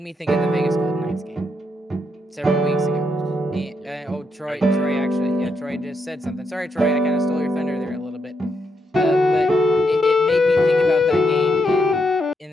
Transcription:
0.27 D3 E3 F#3 A3 A4 D5
1.09 D3 F#3
1.36 D3 E3 F#3
1.90 D3 E3 F#3
2.43 D3 E3 F#3 A3 A4 D5
3.53 D3 E3 F#3
4.07 D3 E3 F#3
4.61 G3 A3 B3 A4 D5
5.43 G3 B3
5.69 G3 B3
6.24 G3 B3
6.77 G3 A3 B3 A4 D5
7.86 G3 B3
8.40 G3 B3
8.94 D3 E3 A3 E4 F#4
9.04 E4
9.12 F#4
9.37 D3 E3
9.49 D3 E3 A3 E4 F#4 A4
9.76 D3 E3
9.92 D3 E3
10.03 A4
10.29 D3 E3 B4
10.45 D3 E3
10.56 D3 E3 A3 E4 F#4
10.84 D3 E3
11.01 D3 E3
11.10 D3 E3 A3 E4 F#4 A4
11.56 D3 E3
11.65 D3 E3 A3 E4 F#4 G4
11.93 D3 E3 F#4
12.21 D4

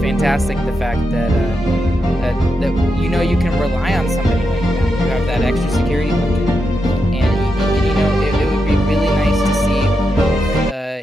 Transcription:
Already playing: D#1 G3 A#3 G4 A#4 C5 D#5
0.00 D#2 G3
0.17 D#2 D#3 A#3 D#4 A#4 G5
0.36 D#2 D#3, taiko
0.55 D#2 D#3 A#3 D#4 A#4 G5
0.73 D#2 D#4
0.91 D#2 D#3 D#4 A#4 D#5 G5
1.10 D#3 A#3
1.28 F1 F2 F3 G#3 C4 F4 G#4 C5 D5 F5, taiko
1.47 F2 F4
1.66 F1 F2 F3 C4 G#4 C5 F5
1.84 F2 F3, taiko
2.02 F1 F2 F3 G#3 C4 G4 A#4 F5
2.22 F2 F4
2.40 F1 F2 F3 C4 F4 G#4 F5, taiko
2.59 F3 C4 F4
2.76 F1 F2 F3 C4 G#4 F5, taiko
2.96 F2 G#3
3.13 F1 F2 F3 C4 G#4 C5 F5
3.32 F2 F3, taiko
3.50 F1 F2 F3 C4 G#4 C5 F5
3.69 F2 F4
3.87 F1 F2 F3 C4 G#4 A#4 F5
4.06 F3 C4 C5
4.24 F1 F2 D3 A#3 D4 A#4 F5, taiko
4.44 F2 A#4
4.61 F1 F2 F3 D4 F4 A#4 F5
4.80 F2 A#3, taiko
4.99 F1 F2 F3 D4 A#4 D5 F5
5.17 F2 A#4
5.35 F1 F2 D3 A#3 G4 A#4 D#5 F5, taiko
5.55 F3 F4
5.72 F1 F2 A#3 D4 F4 A#4 D5 F5, taiko
5.92 F2 D4
6.10 F1 F2 F3 D4 F4 A#4 F5
6.29 F2 A#3, taiko
6.46 F1 F2 F3 D4 F4 A#4 C5 F5, taiko high
6.66 F2 A#4, taiko high
6.83 F1 F2 A#3 D4 A#4 F5, taiko high
7.03 F3 F4, taiko low
7.20 G1 G2 G3 A#3 D4 G4 A#4 D5, taiko
7.40 G2 G4
7.58 G1 G2 G3 D4 A#4 D5
7.76 G2 G3, taiko
7.95 G1 G2 G3 D4 A#4 C5 D5
8.14 G2 G4
8.32 G1 G2 G3 D4 A#4 D5, taiko
8.51 G3 D4
8.68 G1 G2 G3 D4 A#4 D5, taiko
8.87 G2 A#3
9.05 G1 G2 G3 D4 A#4 D5
9.25 G2 G3, taiko
9.43 G1 G2 G3 D4 A#4 D5
9.62 G2 G4
9.80 G1 G2 G3 D4 A#4 D5
9.99 G3 D4
10.17 D#1 D#2 D#3 A#3 D#4 G4 A#4 C5 D#5 G5, taiko
10.36 D#2 D#4
10.54 D#2 D#3 A#3 D#4 A#4 D5 G5

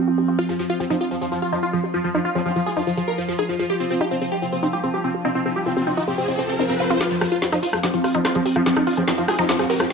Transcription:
Already playing: F3 C4
0.08 F4
0.18 G4
0.28 F4
0.39 F4
0.49 F3 G#4
0.59 F3 G4
0.70 F4
0.80 F3 G4
0.90 F3 D#4
1.01 F4
1.11 F3 G#4
1.21 F3 G4
1.32 F3 F4
1.42 F4 G4
1.52 F3 D#4
1.63 F4
1.73 F3 G#4
1.84 G4
1.94 F3 F4
2.04 F3 G4
2.15 F3 D#4
2.25 F4
2.35 F3 C4 G#4
2.46 F3 C4 G4
2.56 F3 F4
2.66 F4 G4 G#4
2.77 F3 D#4 F4
2.87 F3 F4
2.97 F3 G#4
3.08 G4 A#4
3.18 F3 F4
3.28 F3 G4
3.39 D#4 G#4
3.49 F3 F4
3.59 F3 G#4
3.70 G4, riser
3.80 C4 F4
3.90 C4 G4
4.01 D#4 G4
4.11 C4 F4
4.21 C4 G#4
4.32 G4
4.42 C4 F4
4.52 C4 G4
4.63 C4 D#4
4.73 F4 G4
4.83 C4 G#4
4.94 G4
5.04 C4 F4
5.15 G4
5.25 C4 D#4
5.35 C4 F4
5.46 C4 G#4
5.56 G4
5.66 C4 F4
5.77 C4 G4
5.87 C4 D#4
5.97 D#4 F4
6.08 C4 G#4
6.18 C4 G4
6.28 C4 F4
6.39 C4 F4
6.49 C4 F5
6.59 C4 D#4
6.70 C4 F4
6.80 C4 F5
6.90 C4 F4
7.01 F3 C4 F4, cross-stick, snare, closed hi-hat, riser
7.11 F3 G#4, closed hi-hat
7.21 F1 F3 G4, cross-stick, open hi-hat
7.32 F1 F4, closed hi-hat
7.42 F3 G4, snare, closed hi-hat
7.52 F1 F3 D#4, cross-stick, closed hi-hat
7.63 F4, open hi-hat
7.73 F1 F3 G#4, cross-stick
7.83 F3 G4, snare, closed hi-hat
7.94 F3 F4, closed hi-hat
8.04 F1 F4 G4, cross-stick, open hi-hat
8.15 F1 F3 D#4, closed hi-hat
8.25 F4, cross-stick, snare, closed hi-hat
8.35 F2 F3 G#4, closed hi-hat
8.46 G4, open hi-hat
8.56 F3 F4, cross-stick, closed hi-hat
8.66 F3 G4, snare, closed hi-hat
8.77 F3 D#4, cross-stick, closed hi-hat
8.87 G1 F4, open hi-hat
8.97 G1 F3 C4 G#4, closed hi-hat
9.08 F3 C4 G4, cross-stick, snare, closed hi-hat
9.18 F1 F3 F4, closed hi-hat
9.28 F4 G4 G#4, cross-stick, open hi-hat
9.39 F1 F3 D#4 F4, closed hi-hat
9.49 F3 F4, snare, closed hi-hat
9.59 F3 G#4, cross-stick, closed hi-hat
9.70 F1 G4 A#4, open hi-hat
9.80 F1 F3 F4, cross-stick, closed hi-hat

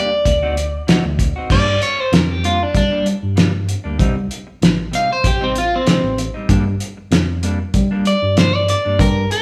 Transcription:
Already playing: G3 A#3 D4 D5
0.11 muted clean electric guitar stroke
0.25 D2, muted clean electric guitar stroke, kick, closed hi-hat
0.42 D3 C4 D#4 F#4
0.56 muted clean electric guitar stroke, closed hi-hat
0.87 D3 C4 D#4 F#4, snare, closed hi-hat
1.04 D2, muted clean electric guitar stroke
1.19 muted clean electric guitar stroke, kick, closed hi-hat
1.36 C4 D#4 F#4
1.50 G2 G3 A#3 D4 D5, kick, crash
1.68 muted clean electric guitar stroke
1.82 C#5, closed hi-hat
1.99 C5, muted clean electric guitar stroke
2.12 F2 A#4, snare, closed hi-hat
2.29 G4, muted clean electric guitar stroke
2.44 G2 G3 A#3 D4 F4, closed hi-hat
2.60 D4, muted clean electric guitar stroke
2.74 G3 D4, muted clean electric guitar stroke, kick, closed hi-hat
2.91 G2 G3 A#3 D4
3.05 muted clean electric guitar stroke, closed hi-hat
3.23 G2
3.36 G2 G3 A#3 D4, snare, closed hi-hat
3.53 muted clean electric guitar stroke
3.67 muted clean electric guitar stroke, closed hi-hat
3.84 D2 G3 A#3 D4
3.98 C2 C3 G3 C4 D#4, kick, closed hi-hat
4.16 muted clean electric guitar stroke
4.31 closed hi-hat
4.47 muted clean electric guitar stroke
4.62 A1, snare, closed hi-hat
4.78 muted clean electric guitar stroke
4.91 C3 G3 C4 D#4 F5, closed hi-hat
5.09 C5, muted clean electric guitar stroke
5.24 A1 G4, muted clean electric guitar stroke, kick, closed hi-hat
5.40 C3 G3 C4 D#4
5.55 F4, muted clean electric guitar stroke, closed hi-hat
5.76 C4
5.85 C2 C3 G3 C4 D#4, snare, closed hi-hat
6.03 A1, muted clean electric guitar stroke
6.18 muted clean electric guitar stroke, closed hi-hat
6.34 G3 C4 D#4
6.49 G2 G3 A#3 D4, kick, closed hi-hat
6.66 muted clean electric guitar stroke
6.80 closed hi-hat
6.97 muted clean electric guitar stroke
7.11 F2, snare, closed hi-hat
7.28 muted clean electric guitar stroke
7.42 G2 G3 A#3 D4, closed hi-hat
7.60 muted clean electric guitar stroke
7.74 G3, muted clean electric guitar stroke, kick, closed hi-hat
7.91 G2 G3 A#3 D4
8.05 D5, muted clean electric guitar stroke, closed hi-hat
8.22 G2
8.36 G2 G3 A#3 D4 C5, snare, closed hi-hat
8.54 D5, muted clean electric guitar stroke
8.67 D5, muted clean electric guitar stroke, closed hi-hat
8.85 G2 G3 A#3 D4
8.99 G2 A#4, kick, closed hi-hat
9.16 muted clean electric guitar stroke
9.31 A#4, closed hi-hat

